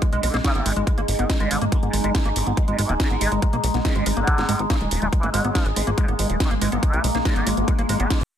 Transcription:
Already playing: G#3 D#4
0.02 G#3, kick, closed hi-hat
0.13 B1 G#3, closed hi-hat
0.23 B1 G#3, open hi-hat
0.34 B1 A#3, snare, closed hi-hat
0.44 kick, snare, closed hi-hat
0.55 G#1 B3, closed hi-hat
0.66 G#1 G#3, open hi-hat
0.76 G#1 G#3, closed hi-hat
0.87 G#3, kick, closed hi-hat
0.98 G#1 A#3, closed hi-hat
1.08 G#1, open hi-hat
1.19 G#1 B3, closed hi-hat
1.30 G#3, kick, snare, closed hi-hat
1.40 G#1 G#3, closed hi-hat
1.51 G#1 G#3, open hi-hat
1.62 G#1 A#3, closed hi-hat
1.72 kick, closed hi-hat
1.83 G#1 B3, closed hi-hat
1.93 G#1 G#3, open hi-hat
2.04 G#1 G#3, closed hi-hat
2.15 G#3, kick, snare, closed hi-hat
2.25 G#1 A#3, closed hi-hat
2.36 G#1, open hi-hat
2.47 G#1 B3, closed hi-hat
2.57 G#3, kick, closed hi-hat
2.68 G#1 G#3, closed hi-hat
2.79 G#1 G#3, open hi-hat
2.89 D#1 A#3, closed hi-hat
3.00 kick, snare, closed hi-hat
3.10 G#1 B3, closed hi-hat
3.21 G#1 G#3, open hi-hat
3.32 G#1 G#3, closed hi-hat
3.42 G#3, kick, closed hi-hat
3.53 B1 A#3, closed hi-hat
3.64 B1, open hi-hat
3.74 B1 B3, snare, closed hi-hat
3.85 G#3, kick, snare, closed hi-hat
3.96 G#1 G#3, closed hi-hat
4.06 G#1 G#3, open hi-hat
4.17 G#1 A#3, closed hi-hat
4.27 kick, closed hi-hat
4.38 G#1 B3, snare, closed hi-hat
4.49 G#1 G#3, open hi-hat
4.59 G#1 D#4, closed hi-hat
4.70 A#3, kick, snare, closed hi-hat
4.81 D#1 G#3, closed hi-hat
4.91 D#1, open hi-hat
5.02 D#1 G#3, closed hi-hat
5.13 G#3 A#3, kick, closed hi-hat
5.23 G#1 A#3, closed hi-hat
5.34 G#1 G#3, open hi-hat
5.44 G#1 B3, closed hi-hat
5.55 G#3, kick, snare, closed hi-hat
5.66 G#1, closed hi-hat
5.76 G#1 G#3, open hi-hat
5.87 G#1 A#3, closed hi-hat
5.98 G#3, kick, closed hi-hat
6.08 G#1 B3, closed hi-hat
6.19 G#1 G#3, open hi-hat
6.30 D#1, closed hi-hat
6.40 G#3, kick, snare, closed hi-hat
6.51 G#1 A#3, closed hi-hat
6.61 G#1 G#3, open hi-hat
6.72 G#1 B3, closed hi-hat
6.83 G#3, kick, closed hi-hat
6.93 B1, closed hi-hat
7.04 B1 G#3, open hi-hat
7.15 B1 A#3, snare, closed hi-hat
7.25 G#3, kick, snare, closed hi-hat
7.36 G#1 B3, closed hi-hat
7.47 G#1 G#3, open hi-hat
7.57 G#1, closed hi-hat
7.68 G#3, kick, closed hi-hat
7.79 G#1 A#3, closed hi-hat
7.89 G#1 G#3, open hi-hat
8.00 G#1 B3, closed hi-hat
8.10 G#3, kick, snare, closed hi-hat

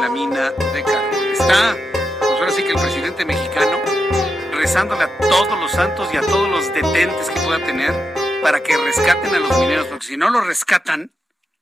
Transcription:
Already playing: C2 G2 C3 A#3
0.27 G2 C5
0.31 tabla tin
0.58 C5, tabla tin, tabla ge
0.85 C3 G#4, tabla na
1.11 G4, tabla te
1.39 F4, tabla na, tabla ge
1.47 C3
1.68 C5
1.94 C5, tabla tin, tabla ge
2.10 C2
2.21 G#4, tabla na
2.47 G4, tabla te
2.70 G2
2.75 F4, tabla na, tabla ge
3.03 C5
3.29 C3 C5, tabla tin, tabla ge
3.56 G#4, tabla na
3.84 G4, tabla te
3.91 C3
4.10 G2 F4 C5, tabla tin, tabla ge
4.39 C5
4.64 C5, tabla tin, tabla ge
4.72 C3
4.92 C5, tabla na
5.20 G#4, tabla tin, tabla ge
5.33 C3
5.48 C5
5.73 C5, tabla tin, tabla ge
5.91 C2
6.01 C5, tabla na
6.14 tabla ke
6.21 G#4
6.27 G4, tabla tin, tabla ge
6.52 G2 C5
6.82 D#4, tabla tin, tabla ge
7.08 C3 C5, tabla na
7.29 G4
7.35 F4, tabla tin, tabla ge
7.63 C5, tabla na
7.73 C3, tabla ke
7.88 C5, tabla tin, tabla ge
8.15 G4, tabla na
8.33 C2
8.43 C5, tabla tin
8.69 A#4, tabla te
8.92 G2
8.97 G#4, tabla tin, tabla ge
9.23 G4, tabla te
9.43 G4
9.50 C3 F4, tabla na, tabla ge
9.77 C5

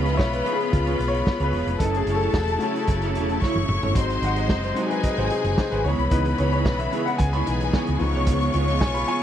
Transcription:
Already playing: C#2 C#3 F3 G#3 B3 D#4 F4 B4 B5
0.06 B3 F4 G#4 D#5, snare, closed hi-hat
0.15 C#5 E5
0.19 B1, muted clean electric guitar stroke, kick, snare
0.33 B4, muted clean electric guitar stroke, closed hi-hat
0.45 B3 F4 G#4 C#5, closed hi-hat
0.53 G#4
0.60 muted clean electric guitar stroke, closed hi-hat
0.72 C#2 F4, muted clean electric guitar stroke, kick, closed hi-hat
0.86 B3 F4 G#4 C#5, closed hi-hat
0.99 B1, muted clean electric guitar stroke, closed hi-hat
1.08 C#5
1.14 muted clean electric guitar stroke, closed hi-hat
1.26 muted clean electric guitar stroke, kick, snare
1.40 C#2 B3 F4 G#4 B4 C#5, closed hi-hat
1.53 E1 B3 F4 G#4 C#5, open hi-hat
1.67 F1, muted clean electric guitar stroke, closed hi-hat
1.78 F#1 C#3 F#3 A3 C#4 E4 A4 D#5 A5, kick, closed hi-hat
1.94 G#4, muted clean electric guitar stroke, closed hi-hat
2.06 F#1 C#4 E4 A4 C#5, closed hi-hat
2.15 A4
2.21 C#4 E4 A4 C#5, closed hi-hat
2.34 E1, muted clean electric guitar stroke, kick, snare
2.48 muted clean electric guitar stroke, closed hi-hat
2.58 F#3 A3 E4, closed hi-hat
2.62 C#4 E4 A4 C#5
2.76 muted clean electric guitar stroke, closed hi-hat
2.87 F#1, muted clean electric guitar stroke, kick, closed hi-hat
3.02 C#4 E4 A4 C#5, closed hi-hat
3.15 E1 C#4 E4 A4 C#5, closed hi-hat
3.29 muted clean electric guitar stroke, closed hi-hat
3.41 C#4 E4 A4 C#5 C#6, kick, snare
3.55 F#1, muted clean electric guitar stroke, high tom
3.68 F#1, muted clean electric guitar stroke, mid tom
3.83 G1 C#4 E4 A4 C#5, floor tom
3.94 G#1 C3 F#3 G#3 C4 D#4 F#4 C5 C6, kick, closed hi-hat
3.98 C5
4.10 muted clean electric guitar stroke, closed hi-hat
4.22 G#1 G#3 D#4 F#4 C5 F#5, closed hi-hat
4.36 G#3 D#4 F#4 D#5, closed hi-hat
4.49 F#1, muted clean electric guitar stroke, kick, snare
4.64 C5, muted clean electric guitar stroke, closed hi-hat
4.74 F#3 G#3 C4 D#4 F#4 G#4 G#5, closed hi-hat
4.78 C5
4.89 B4, muted clean electric guitar stroke, closed hi-hat
5.03 D#5, muted clean electric guitar stroke, kick, closed hi-hat
5.17 G#1 G#3 D#4 F#4 C5, closed hi-hat
5.31 G#4, muted clean electric guitar stroke, closed hi-hat
5.44 F#1, muted clean electric guitar stroke, closed hi-hat
5.58 C5, muted clean electric guitar stroke, kick, snare
5.71 G#1 G#3 D#4 F#4 B4 C5, closed hi-hat
5.84 C#2 C#3 E3 G#3 B3 E4 G#4 B4 C#5 B5, open hi-hat
5.98 C2, muted clean electric guitar stroke, closed hi-hat
6.10 C#2 E3 B3 D#4 E4 G#4 B4 D#5, kick, closed hi-hat
6.26 muted clean electric guitar stroke, closed hi-hat
6.38 C#2 B3 E4 G#4 C#5, closed hi-hat
6.52 B3 E4 G#4 C#5, closed hi-hat
6.65 B1, muted clean electric guitar stroke, kick, snare
6.79 E5, muted clean electric guitar stroke, closed hi-hat
6.92 B3 E4 G#4 C#5, closed hi-hat
7.06 F#5, muted clean electric guitar stroke, closed hi-hat
7.18 C#2 G#4 G#5, muted clean electric guitar stroke, kick, closed hi-hat
7.33 B3 E4 G#4 C#5 B5, closed hi-hat
7.46 B1 E3 B3 D#4, muted clean electric guitar stroke, closed hi-hat
7.61 muted clean electric guitar stroke, closed hi-hat
7.73 B3 E4 G#4 C#5, kick, snare
7.87 C#2, muted clean electric guitar stroke, closed hi-hat
7.99 C#2 F3 B3 D#4 F4 C#5 C#6, muted clean electric guitar stroke, open hi-hat
8.15 C2 B3 F4 G#4 C#5, closed hi-hat
8.27 C#2 B3 F4 G#4 C#5, kick, closed hi-hat
8.41 muted clean electric guitar stroke, closed hi-hat
8.54 C#2 B3 F4 G#4 C#5, closed hi-hat
8.68 B3 F4 G#4 D#5, snare, closed hi-hat
8.81 B1 G#5, muted clean electric guitar stroke, kick, snare
8.94 B5, muted clean electric guitar stroke, closed hi-hat
9.08 B3 F4 G#4 C#5 G#5, closed hi-hat

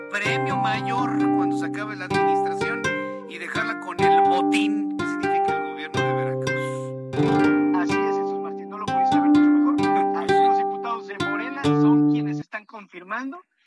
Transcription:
Already playing: A#4 C5 D5
0.25 C3 C5
0.50 G3
0.74 C4
0.98 D4
1.20 G4
2.10 G3 G4
2.61 A#4
2.84 C5
3.27 A#4
3.55 F4
3.99 G3 G4
4.25 D4
4.99 F4
5.23 G4
5.48 A#4
5.94 C3 C5
6.47 C5
7.13 C3 D3
7.19 F3 G3
7.26 A#3 C4
7.32 D4 F4
7.39 G4
7.44 A#4
7.89 G3 G4
8.88 C4
9.12 D4
9.35 F4
9.78 G3
9.83 G4
10.29 G4
11.20 F4
11.64 D3 D4

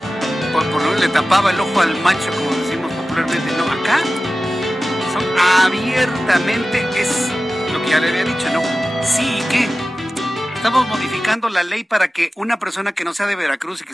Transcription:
Already playing: E3 A3 F#4
0.03 C2 F#3 A3 D4 E4, kick, snare, hi-hat pedal, open hi-hat
0.22 D2 D3 F#3 A3 E4 C5, snare, clap, hi-hat pedal, open hi-hat
0.41 E2 F#3 A3 E4 F#4 B4, kick, hi-hat pedal, open hi-hat
0.61 A1 A2 E3 G3 C4 E4 G4 A4, kick, hi-hat pedal, open hi-hat
0.79 A1 G3 A3 C4 E4, clap, hi-hat pedal, open hi-hat
0.99 E2 A2 E3 G3 C4 E4, snare, clap, hi-hat pedal, open hi-hat
1.18 A2 G3 A3 C4 E4 G4, kick, hi-hat pedal, open hi-hat
1.38 A2 E3 G3 C4 E4 G4, kick, hi-hat pedal, open hi-hat
1.56 G2 G3 C4 E4 A4, kick, snare, hi-hat pedal, open hi-hat
1.75 E2 A2 E3 G3 A3 C4 E4 A4, snare, clap, hi-hat pedal, open hi-hat
1.95 G1 G3 C4 E4 G4, hi-hat pedal, open hi-hat
2.14 A1 A2 E3 G3 C4 E4 G4 A4, kick, hi-hat pedal, open hi-hat
2.33 A1 G3 A3 C4 E4 A4, clap, hi-hat pedal, open hi-hat
2.52 E2 A2 E3 G3 C4 E4, snare, clap, hi-hat pedal, open hi-hat
2.71 F#2 G3 A3 C4 E4, kick, hi-hat pedal, open hi-hat
2.90 E3 G3 C4 E4 G4, kick, hi-hat pedal, open hi-hat
3.09 E2 G3 C4 E4, kick, snare, hi-hat pedal, open hi-hat
3.28 D2 A2 E3 G3 A3 C4 E4 C5, snare, clap
3.38 snare
3.47 C2 G3 C4 E4 G4 B4, snare
3.57 snare
3.67 F#1 F#3 C4 F#4 A4, kick, hi-hat pedal, open hi-hat
3.86 F#1 A3 C4 F#4 A4, clap, hi-hat pedal, open hi-hat
4.04 C2 F#3 C4 F#4 A4, snare, clap, hi-hat pedal, open hi-hat
4.24 A1 A3 C4 F#4 A4, kick, hi-hat pedal, open hi-hat
4.43 F#3 C4 F#4 A4, kick, hi-hat pedal, open hi-hat
4.62 C2 C4 F#4 A4, kick, snare, hi-hat pedal, open hi-hat
4.81 A1 F#3 A3 C4 F#4 A4, snare, clap, hi-hat pedal, open hi-hat
5.00 E1 C4 F#4 G4 A4, hi-hat pedal, open hi-hat
5.20 F#1 F#3 C4 F#4 A4, kick, hi-hat pedal, open hi-hat
5.39 F#1 A3 C4 F#4 A4, clap, hi-hat pedal, open hi-hat
5.58 C2 F#3 C4 F#4 A4, snare, clap, hi-hat pedal, open hi-hat
5.77 D2 A3 C4 F#4 A4, kick, hi-hat pedal, open hi-hat
5.96 F#3 C4 F#4 A4, kick, hi-hat pedal, open hi-hat
6.15 E2 C4 F#4 A4, kick, hi-hat pedal, open hi-hat
6.34 D2 F#3 A3 C4 F#4 A4 C5, snare, clap, hi-hat pedal, open hi-hat
6.53 C2 C4 F#4 A4 B4, kick, hi-hat pedal, open hi-hat
6.73 E1 E3 F#3 G3 B3 F#4 G4 B4, kick, hi-hat pedal, open hi-hat
6.92 E1 B3 G4 B4, clap, hi-hat pedal, open hi-hat
7.11 B1 E3 F#3 B3 E4 G4 B4, snare, clap, hi-hat pedal, open hi-hat
7.30 E1 B3 G4 A4 B4, kick, hi-hat pedal, open hi-hat
7.48 F#3 B3 F#4 G4 B4, kick, hi-hat pedal, open hi-hat
7.68 G1 B3 E4 F#4 G4 B4, kick, hi-hat pedal, open hi-hat
7.87 F#1 E3 F#3 B3 G4 B4, snare, clap, hi-hat pedal, open hi-hat
8.06 F#1 B3 F#4 G4 A4 B4, hi-hat pedal, open hi-hat
8.25 E1 E3 F#3 G3 B3 F#4 G4 B4, kick, hi-hat pedal, open hi-hat
8.44 E1 B3 G4 B4 E5, clap, hi-hat pedal, open hi-hat
8.64 B1 E3 F#3 B3 E4 G4 B4, snare, clap, hi-hat pedal, open hi-hat
8.83 A1 B3 G4 B4, kick, hi-hat pedal, open hi-hat
9.02 F#3 B3 F#4 G4 B4, kick, hi-hat pedal, open hi-hat
9.21 B1 B3 E4 G4 B4, kick, snare, hi-hat pedal, open hi-hat
9.40 G1 E3 F#3 B3 G4 B4, snare, clap
9.50 snare
9.60 E1 B3 E4 G4 B4, snare
9.69 F#4, snare
9.79 E1 B3 G4, kick, closed hi-hat
9.98 E1 B3 E4, kick, closed hi-hat
10.17 B1 G4, snare, closed hi-hat
10.36 G1 D4 A4, closed hi-hat
10.55 B1 B3 G4, kick, closed hi-hat
10.74 G1 D4, snare, closed hi-hat
10.94 G4, snare, closed hi-hat
11.13 F#1 B3 F#4, closed hi-hat

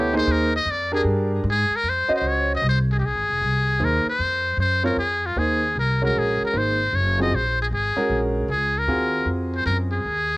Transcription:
Already playing: D2 B3 E4 G4 A4 C#5
0.13 A#3 D#4 G#4 C5
0.27 D#2
0.32 A#4
0.56 D#5
0.65 F2
0.71 D5
0.92 D4 G4 G#4 A#4
1.04 G2
1.44 G#2
1.50 G#4
1.70 muted upright bass stroke
1.76 A#4
1.83 F2
1.89 C5
2.08 C#4 F#4 C5 D#5, muted upright bass stroke
2.15 C5
2.21 C#2
2.28 C#5
2.55 D#5
2.62 C2
2.69 C5
2.92 G#4
2.99 A#1 G4
3.05 G#4
3.15 G#1
3.29 F1
3.41 C2
3.79 D#2 A#3 D#4 G#4 C5
3.84 A#4
4.06 C5, muted upright bass stroke
4.19 F2
4.57 F#2 C5
4.83 C4 F4 A#4 C#5
4.96 F2 G#4
5.26 F4
5.36 D#2 A#3 D#4 G#4 C5
5.75 C2 A#4
6.02 G#3 C#4 F#4 A#4
6.16 A#1 G#4
6.42 A#4, muted upright bass stroke
6.53 G#1 A#3 D#4 G#4 C5
6.57 C5
6.93 F#1 C#5
7.18 F#3 C4 F4 G#4 D#5
7.31 A#1 C5
7.62 G#4
7.71 G#1 G#4
7.96 G#3 C#4 F#4 A#4, muted upright bass stroke
8.09 A#1
8.48 C#2 G#4
8.78 A#4
8.87 D#2 C4 F4 F#4 G#4
9.25 F2
9.56 C5
9.66 F#2 A#4
9.93 G#4
10.04 D#2

